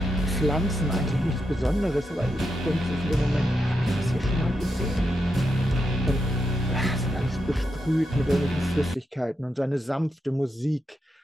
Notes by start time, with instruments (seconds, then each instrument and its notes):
Already playing: fingered electric bass B0, distorted electric guitar B1, tonewheel organ B3 F#4 C#5
0.18 kick, open hi-hat
0.91 snare, open hi-hat
1.11 fingered electric bass B0, distorted electric guitar B1
1.29 fingered electric bass B0, distorted electric guitar B1
1.65 kick, open hi-hat
2.21 fingered electric bass B0, distorted electric guitar B1
2.39 fingered electric bass F1, distorted electric guitar F2, snare, open hi-hat
3.12 fingered electric bass B0, distorted electric guitar B1, kick, crash
3.86 fingered electric bass G1, distorted electric guitar G2, snare, open hi-hat
4.03 fingered electric bass B0, distorted electric guitar B1
4.23 fingered electric bass B0, distorted electric guitar B1, kick
4.42 fingered electric bass B0, distorted electric guitar B1
4.60 open hi-hat
4.79 fingered electric bass B0, distorted electric guitar B1
4.97 fingered electric bass F1, distorted electric guitar F2, kick
5.34 fingered electric bass C1, distorted electric guitar C2, snare, open hi-hat
5.71 fingered electric bass B0, distorted electric guitar B1, kick, snare
6.08 kick, open hi-hat
6.82 snare, open hi-hat
7.01 fingered electric bass B0, distorted electric guitar B1
7.20 fingered electric bass B0, distorted electric guitar B1
7.56 kick, open hi-hat
8.11 fingered electric bass B0, distorted electric guitar B1
8.29 fingered electric bass F1, distorted electric guitar F2, snare, open hi-hat
8.69 snare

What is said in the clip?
Pflanzen, eigentlich nichts Besonderes, aber ich denke so für den Moment, habe ich das hier schon mal gesehen? Und es wird alles besprüht mit irgendwelchen Flüssigkeiten und so eine sanfte Musik